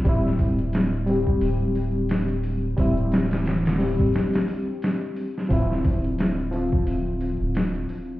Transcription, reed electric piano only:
X:1
M:4/4
L:1/8
Q:"Swing 16ths" 1/4=88
K:Dm
V:1 name="Reed electric piano"
[G,CE]3 [G,CG]4- [G,CG] | [G,CE]3 [G,CG]4- [G,CG] | [F,CE]3 [F,CF]4- [F,CF] |]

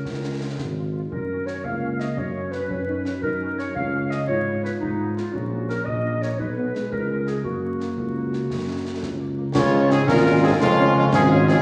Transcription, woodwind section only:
X:1
M:6/8
L:1/8
Q:3/8=114
K:F#
V:1 name="Woodwind section"
A3 z3 | A2 c e2 d | c2 B4 | A2 c e2 d |
c2 _c D2 =F | F2 A d2 c | B3 A2 G | F6- |
F4- F z | [K:Db] F2 C D2 C | A,2 A, D2 C |]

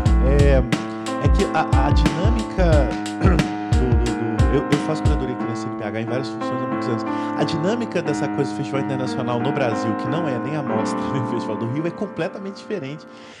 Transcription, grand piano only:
X:1
M:4/4
L:1/8
Q:"Swing 16ths" 1/4=90
K:Bb
V:1 name="Grand piano" clef=bass
A,,2 A,, C A,, D A,,2 | _A,,2 A,, B, A,, C A,,2 | A,,2 A,, C A,, D A,,2 | _A,,2 A,, B, A,, C A,,2 |
[B,,G,A,CD]8 |]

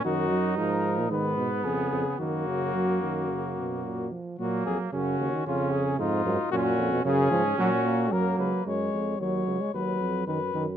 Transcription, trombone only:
X:1
M:4/4
L:1/16
Q:1/4=112
K:F#
V:1 name="Trombone" clef=bass
D,2 F,2 E,4 D,2 B,,2 C,4 | D,2 C,2 F,2 D,2 C,2 B,,2 A,,2 E,2 | F,4 C,3 D, C,4 G,,2 G,,2 | A,,3 B,, C,2 E,2 F,2 A,2 F,4 |
G,4 F,3 G, F,4 D,2 D,2 |]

